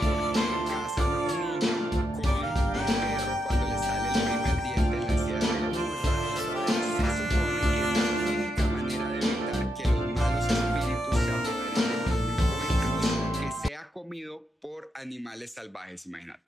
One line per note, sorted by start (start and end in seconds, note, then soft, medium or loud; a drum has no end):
0.00 0.79 D2 medium
0.00 0.80 F3 medium
0.00 0.80 A3 medium
0.00 0.80 D4 medium
0.00 0.81 E4 medium
0.00 0.33 D5 medium
0.00 12.35 D5 medium
0.00 2.22 A5 medium
0.00 kick medium
0.00 closed hi-hat medium
0.34 0.66 C5 medium
0.34 snare loud
0.34 closed hi-hat medium
0.34 tambourine loud
0.66 0.77 G4 soft
0.66 0.77 A4 soft
0.66 0.98 C5 medium
0.66 closed hi-hat medium
0.97 1.23 D3 medium
0.97 2.01 F3 medium
0.97 2.01 A3 medium
0.97 2.01 D4 medium
0.97 2.01 F4 medium
0.97 1.60 D5 medium
0.97 kick medium
0.97 closed hi-hat medium
1.29 closed hi-hat medium
1.61 snare loud
1.61 closed hi-hat medium
1.61 tambourine loud
1.92 2.18 D2 medium
1.92 kick medium
1.92 closed hi-hat medium
2.23 2.37 G1 medium
2.23 2.50 G3 medium
2.23 2.50 A#3 medium
2.23 2.50 D4 medium
2.23 2.50 G4 medium
2.23 2.40 D5 medium
2.23 4.75 G5 medium
2.23 4.75 A#5 medium
2.23 kick medium
2.23 closed hi-hat medium
2.42 2.72 F5 medium
2.42 muted fingered electric bass stroke soft
2.55 3.33 G1 medium
2.55 3.33 G3 medium
2.55 3.33 A#3 medium
2.55 3.33 D4 medium
2.55 3.33 G4 medium
2.55 kick medium
2.55 closed hi-hat medium
2.73 3.50 G5 medium
2.73 snare soft
2.87 snare loud
2.87 closed hi-hat medium
2.87 tambourine loud
3.18 closed hi-hat medium
3.50 4.28 G1 medium
3.50 4.54 G3 medium
3.50 4.54 A#3 medium
3.50 4.55 D4 medium
3.50 4.55 G4 medium
3.50 5.38 G5 loud
3.50 kick medium
3.50 closed hi-hat medium
3.82 closed hi-hat medium
4.14 snare loud
4.14 closed hi-hat medium
4.14 tambourine medium
4.45 4.59 E1 medium
4.45 kick medium
4.45 closed hi-hat medium
4.62 muted fingered electric bass stroke soft
4.77 4.90 D2 medium
4.77 5.03 F3 medium
4.77 5.03 A3 medium
4.77 5.04 D4 medium
4.77 9.81 F4 medium
4.77 5.04 F4 medium
4.77 12.34 A5 medium
4.77 kick loud
4.77 closed hi-hat medium
5.08 5.86 D2 medium
5.08 5.87 F3 medium
5.08 5.87 A3 medium
5.08 5.87 D4 medium
5.08 5.87 G4 loud
5.08 kick medium
5.08 closed hi-hat medium
5.41 snare loud
5.41 closed hi-hat medium
5.41 tambourine loud
5.73 6.41 C5 medium
5.73 closed hi-hat medium
6.04 6.30 D3 medium
6.04 7.08 F3 medium
6.04 7.09 A3 medium
6.04 7.09 D4 medium
6.04 7.09 E5 medium
6.04 kick medium
6.04 closed hi-hat medium
6.36 6.53 A4 loud
6.36 closed hi-hat medium
6.55 6.72 G4 medium
6.67 7.00 F4 medium
6.67 snare loud
6.67 closed hi-hat medium
6.67 tambourine loud
6.99 7.25 D2 medium
6.99 kick medium
6.99 closed hi-hat medium
7.03 7.11 G3 medium
7.03 7.11 A#3 medium
7.03 8.88 D4 loud
7.30 7.44 D2 medium
7.30 7.57 F3 medium
7.30 7.58 A3 medium
7.30 7.58 D4 medium
7.30 7.58 F4 medium
7.30 kick loud
7.30 closed hi-hat medium
7.48 muted fingered electric bass stroke soft
7.63 8.40 D2 medium
7.63 8.41 F3 medium
7.63 8.41 A3 medium
7.63 8.41 D4 medium
7.63 8.42 F4 medium
7.63 kick medium
7.63 closed hi-hat medium
7.95 snare loud
7.95 closed hi-hat medium
7.95 tambourine loud
8.26 closed hi-hat medium
8.57 9.35 D2 medium
8.57 9.61 F3 medium
8.57 9.62 A3 medium
8.57 9.62 D4 medium
8.57 9.62 G4 medium
8.57 kick medium
8.57 closed hi-hat medium
8.90 closed hi-hat medium
9.21 snare loud
9.21 closed hi-hat medium
9.21 tambourine medium
9.53 9.66 C2 medium
9.53 closed hi-hat medium
9.69 muted fingered electric bass stroke soft
9.85 9.98 A#1 medium
9.85 10.11 A3 medium
9.85 10.11 C4 medium
9.85 10.11 D4 medium
9.85 10.11 F4 medium
9.85 kick loud
9.85 closed hi-hat medium
10.17 10.94 A#1 medium
10.17 10.95 A3 medium
10.17 10.95 C4 medium
10.17 10.95 D4 medium
10.17 10.96 F4 medium
10.17 10.27 C5 medium
10.17 10.27 D5 medium
10.17 10.85 F5 medium
10.17 kick medium
10.17 closed hi-hat medium
10.49 snare loud
10.49 closed hi-hat medium
10.49 tambourine loud
10.81 11.13 D5 medium
10.81 closed hi-hat medium
11.11 11.38 A#2 medium
11.11 12.15 A#3 medium
11.11 12.15 C4 medium
11.11 12.15 D4 medium
11.11 12.16 E4 medium
11.11 kick medium
11.11 closed hi-hat medium
11.16 11.48 A#4 medium
11.44 11.81 A4 medium
11.44 closed hi-hat medium
11.75 snare loud
11.75 closed hi-hat medium
11.75 tambourine loud
11.79 12.08 A#4 medium
12.06 12.32 A#1 medium
12.06 kick medium
12.06 closed hi-hat medium
12.11 13.32 A4 loud
12.38 12.51 A1 medium
12.38 12.64 G3 medium
12.38 12.64 C4 medium
12.38 12.65 C#4 medium
12.38 12.65 E4 medium
12.38 13.68 E5 medium
12.38 13.68 G5 medium
12.38 13.68 C6 medium
12.38 kick loud
12.38 closed hi-hat medium
12.54 muted fingered electric bass stroke soft
12.69 13.47 A1 medium
12.69 13.47 G3 medium
12.69 13.47 C4 medium
12.69 13.47 C#4 medium
12.69 13.47 E4 medium
12.69 kick medium
12.69 closed hi-hat medium
13.02 snare loud
13.02 closed hi-hat medium
13.02 tambourine loud
13.34 closed hi-hat medium
13.65 13.68 A1 medium
13.65 13.68 G3 medium
13.65 kick medium
13.65 closed hi-hat medium